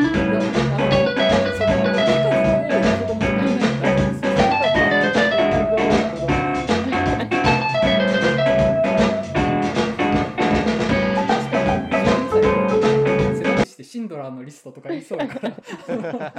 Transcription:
0.00 upright bass B1, lead electric guitar E4, closed hi-hat
0.14 upright bass A1, clean electric guitar A2 G3 B3 C#4, kick, closed hi-hat
0.40 upright bass A1, snare, closed hi-hat
0.52 upright bass C#2, snare, closed hi-hat
0.77 upright bass C#2, clean electric guitar A2 G3 B3 C#4, closed hi-hat
0.91 upright bass E2, lead electric guitar C#5, kick, closed hi-hat
1.06 lead electric guitar B4
1.16 clean electric guitar A2 G3 B3 C#4, lead electric guitar E5, closed hi-hat
1.29 upright bass G2, lead electric guitar C#5, kick, snare, closed hi-hat
1.46 lead electric guitar B4
1.53 upright bass G2, closed hi-hat
1.61 lead electric guitar E5
1.67 upright bass A1, clean electric guitar A2 G3 B3 C#4, lead electric guitar C#5, kick, closed hi-hat
1.86 lead electric guitar B4
1.93 upright bass A1, snare, closed hi-hat
1.98 lead electric guitar E5
2.06 upright bass C#2, lead electric guitar E5, snare, closed hi-hat
2.31 upright bass C#2, clean electric guitar A2 G3 B3 C#4, closed hi-hat
2.44 upright bass E2, kick, closed hi-hat
2.69 clean electric guitar A2 G3 B3 C#4, closed hi-hat
2.83 upright bass G2, kick, snare, closed hi-hat
3.08 upright bass G2, closed hi-hat
3.21 upright bass A1, clean electric guitar A2 G3 B3 C#4, kick, closed hi-hat
3.46 upright bass A1, closed hi-hat
3.60 upright bass C#2, snare, closed hi-hat
3.84 upright bass C#2, clean electric guitar A2 G3 B3 C#4, closed hi-hat
3.97 upright bass E2, kick, closed hi-hat
4.23 clean electric guitar A2 G3 B3 C#4, closed hi-hat
4.36 upright bass G2, lead electric guitar G5, kick, snare, closed hi-hat
4.52 lead electric guitar A5
4.62 upright bass F#1, lead electric guitar E5, closed hi-hat
4.74 upright bass E1, clean electric guitar E3 G#3 D4 F#4, lead electric guitar D#5, kick, closed hi-hat
4.91 lead electric guitar D5
5.01 upright bass E1, lead electric guitar C5, closed hi-hat
5.13 upright bass G#1, snare, closed hi-hat
5.18 lead electric guitar D5
5.31 lead electric guitar E5
5.38 upright bass G#1, clean electric guitar E3 G#3 D4 F#4, closed hi-hat
5.51 upright bass B1, kick, closed hi-hat
5.77 clean electric guitar E3 G#3 D4 F#4, closed hi-hat
5.90 upright bass D2, kick, snare, closed hi-hat
6.14 upright bass C#2, closed hi-hat
6.28 upright bass D2, clean electric guitar D3 C4 E4 F#4, kick, closed hi-hat
6.54 upright bass D2, closed hi-hat
6.67 upright bass F#2, snare, closed hi-hat
6.92 upright bass F#2, clean electric guitar D3 C4 E4 F#4, closed hi-hat
7.06 upright bass A2, kick, closed hi-hat
7.31 clean electric guitar D3 C4 E4 F#4, closed hi-hat
7.44 upright bass C3, lead electric guitar A5, kick, snare, closed hi-hat
7.62 lead electric guitar A5
7.69 upright bass G#1, closed hi-hat
7.74 lead electric guitar E5
7.82 upright bass A1, clean electric guitar A2 G3 B3 C#4, kick, closed hi-hat
7.87 lead electric guitar E5
8.00 lead electric guitar C5
8.07 upright bass A1, snare, closed hi-hat
8.14 lead electric guitar C5
8.21 upright bass C#2, snare, closed hi-hat
8.25 lead electric guitar C5
8.38 lead electric guitar E5
8.46 upright bass C#2, clean electric guitar A2 G3 B3 C#4, closed hi-hat
8.58 upright bass E2, kick, closed hi-hat
8.84 clean electric guitar A2 G3 B3 C#4, closed hi-hat
8.97 upright bass G2, kick, snare, closed hi-hat
9.23 upright bass F#1, closed hi-hat
9.35 upright bass E1, clean electric guitar E3 G#3 D4 F#4, kick, closed hi-hat
9.62 upright bass E1, snare, closed hi-hat
9.74 upright bass G#1, snare, closed hi-hat
9.99 upright bass G#1, clean electric guitar E3 G#3 D4 F#4, closed hi-hat
10.12 upright bass B1, kick, snare
10.38 clean electric guitar E3 G#3 D4 F#4, snare
10.51 upright bass D2, kick, snare
10.66 snare
10.77 upright bass B1, snare
10.89 upright bass A1, clean electric guitar A2 G3 B3 C#4, kick, crash
11.14 upright bass A1, upright piano A5, closed hi-hat
11.28 upright bass C#2, upright piano G5, snare, closed hi-hat
11.53 upright bass C#2, clean electric guitar A2 G3 B3 C#4, upright piano E5, snare, closed hi-hat
11.66 upright bass E2, upright piano G5, kick, closed hi-hat
11.91 clean electric guitar A2 G3 B3 C#4, upright piano E5, closed hi-hat
12.04 upright bass G2, upright piano C5, kick, snare, closed hi-hat
12.30 upright bass G2, upright piano A4, closed hi-hat
12.43 upright bass A1, clean electric guitar A2 G3 B3 C#4, upright piano C5, kick, closed hi-hat
12.68 upright bass A1, upright piano A4, closed hi-hat
12.81 upright bass C#2, upright piano A4, snare, closed hi-hat
13.06 upright bass C#2, clean electric guitar A2 G3 B3 C#4, closed hi-hat
13.18 upright bass E2, kick, closed hi-hat
13.44 clean electric guitar A2 G3 B3 C#4, closed hi-hat
13.57 upright bass G2, kick, snare, closed hi-hat

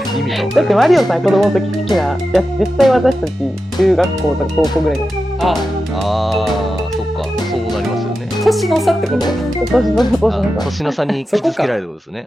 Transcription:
0.04 tonewheel organ G#2 A#4, snare, hi-hat pedal, ride
0.36 tonewheel organ G4, ride
0.50 tonewheel organ A#2 G#4, ride
0.82 tonewheel organ G4, snare, ride
0.96 tonewheel organ C3 F4, snare, hi-hat pedal, ride
1.28 hollow-body jazz guitar G#3 D4 G4, tonewheel organ D#4, ride
1.43 tonewheel organ G#2 D4, ride
1.73 tonewheel organ D#4, ride
1.88 tonewheel organ F2 F4, snare, hi-hat pedal, ride
2.19 tonewheel organ F4, ride
2.34 tonewheel organ D2, ride
2.65 ride
2.80 tonewheel organ A2, hollow-body jazz guitar D3 A3 C4 F4, snare, hi-hat pedal, ride
2.96 tonewheel organ F2
3.11 tonewheel organ D2, ride
3.26 tonewheel organ G2, ride
3.57 ride
3.71 tonewheel organ F2, snare, hi-hat pedal, ride
4.03 hollow-body jazz guitar G3 A#3 D#4, tonewheel organ A#4, ride
4.18 tonewheel organ D#2, ride
4.49 tonewheel organ A#4, ride
4.64 tonewheel organ D2, snare, hi-hat pedal, ride
4.95 tonewheel organ G#4, ride
5.09 tonewheel organ C2 G4, ride
5.41 hollow-body jazz guitar G3 A#3 D#4, ride
5.55 tonewheel organ D#2, snare, hi-hat pedal, ride
5.86 hollow-body jazz guitar D#3 A3 D4, ride
6.01 tonewheel organ F2, ride
6.32 tonewheel organ A4, ride
6.47 tonewheel organ D2, hollow-body jazz guitar D#3 A3 D4, snare, hi-hat pedal, ride
6.78 tonewheel organ A4, ride
6.92 tonewheel organ D#2, ride
7.23 tonewheel organ G#4, ride
7.38 tonewheel organ G2 F4, snare, hi-hat pedal, ride
7.54 tonewheel organ F2
7.69 tonewheel organ D#2, snare, ride
7.84 tonewheel organ A#2, hollow-body jazz guitar G#3 D4 G4, ride
8.15 ride
8.30 tonewheel organ G#2 G#4, snare, hi-hat pedal, ride
8.61 tonewheel organ F#4, ride
8.76 tonewheel organ G2 G4, ride
9.06 tonewheel organ B3, ride
9.21 tonewheel organ F2 D4, hollow-body jazz guitar F3 B3 D4, snare, hi-hat pedal, ride
9.37 tonewheel organ D2
9.52 tonewheel organ B1 F4, ride
9.67 tonewheel organ C2 D#4, hollow-body jazz guitar G3 A#3, ride
9.71 hollow-body jazz guitar D#4
9.97 tonewheel organ C4, snare, ride
10.12 tonewheel organ D#2, hi-hat pedal, high tom
10.43 hollow-body jazz guitar D#3 A3 D4, high tom
10.59 tonewheel organ F2, snare

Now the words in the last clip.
意味がわだからない。ってマリオンさん子供の時好きなやつ、絶対私たち中学校とか高校ぐらいで。あ、ああ、そっか。まあそうなりますよね。年の差ってこと？年の、年あの差。年の差に傷つけられることですね。